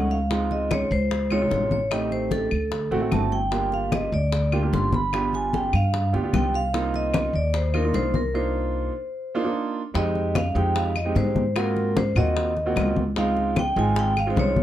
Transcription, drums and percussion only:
0.11 high bongo
0.31 high bongo, high conga
0.51 high bongo, high conga
0.71 high bongo, high conga, claves
0.91 high conga
1.11 high bongo, high conga
1.30 high bongo, high conga, claves
1.51 high bongo, low bongo, high conga
1.71 high bongo, high conga
1.91 high bongo, high conga, claves
2.11 high bongo, high conga
2.31 high bongo, high conga
2.51 claves
2.72 high bongo, high conga
2.92 high bongo, high conga
3.12 high bongo, low bongo, high conga, claves
3.32 high bongo
3.52 high bongo, high conga
3.72 high bongo, high conga
3.92 high bongo, high conga, claves
4.12 high conga
4.32 high bongo, high conga
4.52 high bongo, high conga, claves
4.73 high bongo, low bongo, high conga
4.93 high bongo, high conga
5.13 high bongo, high conga, claves
5.33 high bongo, high conga
5.53 high bongo, high conga
5.73 claves
5.93 high bongo, high conga
6.14 high bongo, high conga
6.33 high bongo, low bongo, high conga, claves
6.54 high bongo
6.74 high bongo, high conga
6.94 high bongo, high conga
7.14 high bongo, high conga, claves
7.34 high conga
7.54 high bongo, high conga
7.74 high bongo, high conga, claves
7.94 high bongo, low bongo, high conga
8.14 high bongo, high conga
9.95 high bongo, high conga
10.15 high bongo, high conga
10.35 high bongo, high conga, claves
10.55 high bongo, high conga
10.76 high bongo, high conga
10.96 high bongo, high conga, claves
11.16 high bongo, low bongo, high conga
11.36 high conga
11.56 high bongo, high conga, claves
11.76 high bongo, high conga
11.97 high bongo, high conga
12.16 high bongo, high conga, low conga, claves
12.37 high bongo, high conga
12.57 high bongo, high conga
12.77 high bongo, low bongo, high conga, claves
12.96 high conga
13.16 high bongo, high conga
13.37 high bongo, high conga
13.56 high bongo, high conga, claves
13.76 high bongo, high conga
13.96 high bongo, high conga
14.17 high bongo, high conga, claves
14.37 high bongo, low bongo, high conga
14.56 high conga

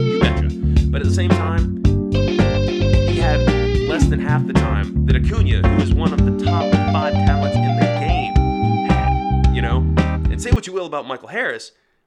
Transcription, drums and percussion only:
0.09 snare
0.22 snare, closed hi-hat
0.50 closed hi-hat
0.77 kick, closed hi-hat
1.04 closed hi-hat
1.31 snare, closed hi-hat
1.58 kick, closed hi-hat
1.85 kick, closed hi-hat
2.12 closed hi-hat
2.26 snare
2.39 snare, closed hi-hat
2.67 closed hi-hat
2.93 kick, closed hi-hat
3.21 closed hi-hat
3.47 snare, closed hi-hat
3.62 snare
3.75 kick, closed hi-hat
4.02 kick, closed hi-hat
4.29 snare, closed hi-hat
4.56 snare, closed hi-hat
4.83 closed hi-hat
5.10 kick
5.24 kick
5.37 kick
5.51 kick
5.64 kick
5.78 snare
5.91 kick
6.05 snare
6.18 kick, ride bell
6.46 snare
6.73 snare, ride bell
7.27 kick, ride bell
7.81 snare, ride bell
8.09 kick
8.36 kick, ride bell
8.63 snare
8.90 snare, ride bell
9.44 kick, ride bell
9.98 snare, ride bell
10.25 kick
10.52 kick, ride bell

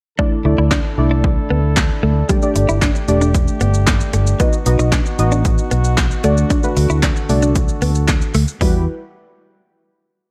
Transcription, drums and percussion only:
0.19 kick
0.71 kick, snare, clap
1.24 kick
1.76 kick, snare, clap
2.29 kick, closed hi-hat, shaker
2.42 shaker
2.56 closed hi-hat, shaker
2.69 shaker
2.82 kick, snare, clap, closed hi-hat, shaker
2.95 shaker
3.08 closed hi-hat, shaker
3.21 shaker
3.35 kick, closed hi-hat, shaker
3.48 shaker
3.61 closed hi-hat, shaker
3.74 shaker
3.87 kick, snare, clap, closed hi-hat, shaker
4.01 shaker
4.13 closed hi-hat, shaker
4.27 shaker
4.40 kick, closed hi-hat, shaker
4.53 shaker
4.66 closed hi-hat, shaker
4.79 shaker
4.92 kick, snare, clap, closed hi-hat, shaker
5.06 shaker
5.19 closed hi-hat, shaker
5.32 shaker
5.45 kick, closed hi-hat, shaker
5.58 shaker
5.71 closed hi-hat, shaker
5.84 shaker
5.97 kick, snare, clap, closed hi-hat, shaker
6.11 shaker
6.24 closed hi-hat, shaker
6.37 shaker
6.50 kick, closed hi-hat, shaker
6.63 shaker
6.77 open hi-hat, shaker
6.90 shaker
7.03 kick, snare, clap, closed hi-hat, shaker
7.16 shaker
7.29 open hi-hat, shaker
7.42 shaker
7.56 kick, closed hi-hat, shaker
7.69 shaker
7.82 open hi-hat, shaker
7.95 shaker
8.08 kick, snare, clap, closed hi-hat, shaker
8.22 shaker
8.34 open hi-hat, shaker
8.48 shaker
8.61 kick, open hi-hat

